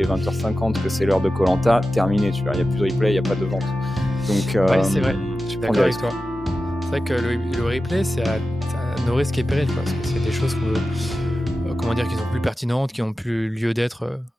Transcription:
<<
  \new Staff \with { instrumentName = "Harp" } { \time 7/8 \key bes \lydian \tempo 4 = 84 f'4 c'8 d'8 c'4 f'8 | f'4 c'8 d'8 c'4 f'8 | f'4 d'8 e'8 d'4 f'8 | f'4 c'8 d'8 c'4 f'8 |
r8 e'8 f'8 e'4 d'8 c'8 | }
  \new Staff \with { instrumentName = "Fingered electric bass" } { \clef bass \time 7/8 \key bes \lydian f,,2 c,4. | c,8 c,4. c,4. | bes,,2 f,4. | f,,8 f,,4. f,,4. |
f,,4. f,,8 f,4. | }
  \new DrumStaff \with { instrumentName = "Drums" } \drummode { \time 7/8 <hh bd>8 <hh sn>8 <hh sn>8 hh8 <hh bd>8 hh8 hh8 | <hh bd>8 hh8 <hh sn>8 hh8 <hh bd>8 hh8 hh8 | <hh bd>8 hh8 <hh sn>8 hh8 <hh bd>8 hh8 <hh sn>8 | <hh bd>8 hh8 <hh sn>8 hh8 hh8 hh16 sn16 <hh sn>16 sn16 |
<cymc hh bd>8 hh8 <hh sn>8 <hh bd>8 <hh bd>8 hh8 hh8 | }
>>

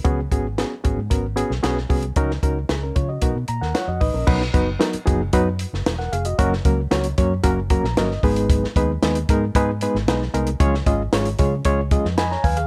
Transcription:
<<
  \new Staff \with { instrumentName = "Reed electric piano" } { \time 4/4 \key des \mixolydian \tempo 4 = 114 << { r1 | r4 aes'16 <des' bes'>16 <f' des''>16 <ges' ees''>8 r16 bes''16 <bes' ges''>16 <f' des'' ges''>16 <ges' ees''>16 <ees' ces'' ees''>16 <des' bes'>16~ | <des' bes'>16 r2. <bes' ges''>16 <aes' f''>16 <ges' ees''>16~ | <ges' ees''>16 r2 r16 bes''8 ees''4 |
r1 | r2. <ees'' aes'' ces'''>16 <des'' bes''>16 <ces'' f'' aes''>16 <aes' f''>16 | } \\ { <ces' des' ges' aes'>8 <ces' des' ges' aes'>8 <ces' des' ges' aes'>8 <ces' des' ges' aes'>8 <ces' des' ges' bes'>8 <ces' des' ges' aes'>8 <ces' des' ges' aes'>8 <ces' des' ges' aes'>8 | <des' ees' ges' bes'>8 <des' ees' ges' bes'>8 r4 <ces' ees' ges' bes'>8 r4. | <ges ces' ees' ges' ces''>8 <ges ces' ees' ges' ces''>8 <ges ces' ees' ges' bes'>8 <ges ces' ees' ges' aes'>8 <ges ces' ees' ges' ces''>8 r4. | <ges bes des' ges' bes'>8 <ges bes des' ges' bes'>8 <ges bes des' ges' des''>8 <ges bes des' ges' des''>8 <ges bes des' ges' bes'>8 <ges bes des' ges' bes'>8 <ges bes des' ges' bes'>8 <aes ces' ees' aes' ces''>8~ |
<aes ces' ees' aes' ces''>8 <aes ces' ees' aes' ces''>8 <aes ces' ees' aes' ces''>8 <aes ces' ees' aes' bes'>8 <aes ces' ees' aes' ces''>8 <aes ces' ees' aes' ces''>8 <aes ces' ees' aes' ces''>8 <aes ces' ees' aes' bes'>8 | <aes des' f' aes' des''>8 <aes des' f' aes' ees''>8 <aes des' f' aes' des''>8 <aes des' f' aes' des''>8 <aes des' f' aes' des''>8 <aes des' f' aes' ees''>8 r4 | } >> }
  \new Staff \with { instrumentName = "Fingered electric bass" } { \clef bass \time 4/4 \key des \mixolydian des,8 aes,,8. r16 aes,,16 aes,16 aes,,8. ces,16 ces,8 c,8 | des,8 des,8 des,8 des8 ces,16 ces16 bes,16 ees,16 r16 f,16 a,,16 bes,,16 | ces,8 ges,,8 r8 ges,,8 ges,8. ges,,16 fes,,8 f,,8 | ges,,8 des,8 des,8 ges,8 ges,,8. bes,,16 g,,8 aes,,8~ |
aes,,8 ees,8 ees,8 aes,8 aes,8. aes,,16 ces,8 c,8 | des,8 aes,,8 aes,,8 des8 des,8. f,8. ees,8 | }
  \new DrumStaff \with { instrumentName = "Drums" } \drummode { \time 4/4 <hh bd>8 <hh bd>8 <hh sn>8 <hh bd>8 <hh bd>8 hh16 sn16 <hh sn>16 sn16 <hho bd>16 hh16 | <hh bd>16 sn16 <hh bd>8 <hh sn>8 <hh bd>8 <hh bd>8 hh16 sn16 <hh sn>8 <hho bd>8 | <cymc bd>16 sn16 <hh bd>8 <hh sn>16 hh16 <hh bd>8 <hh bd>8 hh16 sn16 <hh sn>16 sn16 hh16 hh16 | <hh bd>16 sn16 <hh bd>8 <hh sn>16 hh16 <hh bd>8 <hh bd>8 <hh bd>16 sn16 <hh sn>16 sn16 <hho bd>16 hh16 |
<hh bd>16 sn16 <hh bd>8 <hh sn>16 hh16 <hh bd>8 <hh bd>8 hh16 sn16 <hh sn>16 sn16 hh16 hh16 | <hh bd>16 sn16 <hh bd>8 <hh sn>16 hh16 <hh bd>8 <hh bd>8 <hh bd>16 sn16 <hh sn>16 sn16 <hho bd>16 hh16 | }
>>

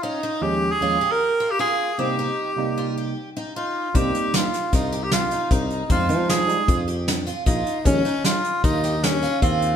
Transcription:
<<
  \new Staff \with { instrumentName = "Tenor saxophone" } { \time 5/4 \key c \phrygian \tempo 4 = 153 ees'4 g'8. aes'4 bes'4 g'16 aes'4 | g'2. r4 f'4 | g'4 f'4 ees'8. g'16 f'4 ees'4 | f'4 aes'4. r4. ees'4 |
des'4 f'4 ees'4 des'4 c'4 | }
  \new Staff \with { instrumentName = "Twelve-string acoustic guitar" } { \time 5/4 \key c \phrygian des'8 ees'4 r8 f'8 g'4 f'8 f'4 | c'8 ees'4 r8 f'8 g'4 ees'8 ees'4 | c'8 ees'4 r8 f'8 g'4 ees'8 ees'4 | c'8 ees'4 r8 f'8 g'4 f'8 f'4 |
des'8 ees'4 r8 f'8 g'4 f'8 f'4 | }
  \new Staff \with { instrumentName = "Tine electric piano" } { \clef bass \time 5/4 \key c \phrygian r4 <ees, f aes des'>8 r8 <ees, f aes des'>8 r2 r8 | <c g bes ees'>8 r4 <c g bes ees'>4. r2 | <g bes ees'>4. r2. r8 | <g aes ees'>4. <g aes ees'>8 r2. |
<f aes des'>8 r1 r8 | }
  \new Staff \with { instrumentName = "Fretless electric bass" } { \clef bass \time 5/4 \key c \phrygian r1 r4 | r1 r4 | c,8 r4. c,2 c,4 | f,8 f4. f,2 bes,,8 r8 |
ees,8 r4. ees,2 ees,4 | }
  \new DrumStaff \with { instrumentName = "Drums" } \drummode { \time 5/4 r4 r4 r4 r4 r4 | r4 r4 r4 r4 r4 | <hh bd>8 hh8 <hh sn>8 <hh sn>8 <hh bd sn>8 hh8 <hh sn>8 hh8 <hh bd>8 hh8 | <hh bd>8 hh8 <hh sn>8 hh8 <hh bd>8 hh8 <hh sn>8 hh8 <hh bd>8 hh8 |
<hh bd>8 <hh sn>8 <hh sn>8 hh8 <hh bd sn>8 <hh sn>8 <hh sn>8 <hh sn>8 <hh bd>8 hh8 | }
>>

